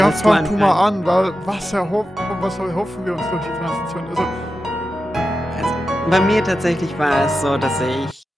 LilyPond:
<<
  \new Staff \with { instrumentName = "Grand piano" } { \time 2/4 \key b \major \tempo 4 = 120 <fis' fis''>8 <gis' gis''>4. | <ais' ais''>4 <fis' cis'' fis''>4 | <cis'' fis'' cis'''>8 <b' fis'' b''>4. | <ais' e'' ais''>8 <ais' ais''>8 <cis'' ais'' cis'''>4 |
<b' fis'' b''>4 <ais' ais''>4 | <gis' e'' gis''>4 <b' gis'' b''>8 <cis'' cis'''>8 | <ais' fis'' ais''>2 | <dis'' ais'' dis'''>4 <ais' g'' ais''>4 | }
  \new Staff \with { instrumentName = "Grand piano" } { \clef bass \time 2/4 \key b \major <dis,, dis,>16 fis16 dis'16 fis16 gis,16 b16 dis'16 b16 | <fis,, fis,>16 fis16 fis'16 cis'16 fis16 fis'16 cis'16 fis'16 | b,,16 fis16 fis'16 fis16 b16 fis16 dis'16 fis16 | cis,16 e16 e'16 e16 ais16 e16 e'16 e16 |
<dis,, dis,>16 fis16 fis'16 fis16 b16 fis16 dis'16 fis16 | <e,, e,>16 gis16 b16 gis16 b16 gis16 cis'16 gis16 | <fis,, fis,>16 fis16 fis'16 fis16 ais16 fis16 cis'16 fis16 | <g,, g,>16 dis16 dis'16 dis16 ais16 dis16 cis'16 dis16 | }
>>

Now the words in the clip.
ja, du fang anfangen? du mal an, weil was, erho was erhoffen wir uns durch die Transition? Also, Bei mir tatsächlich war es so, dass ich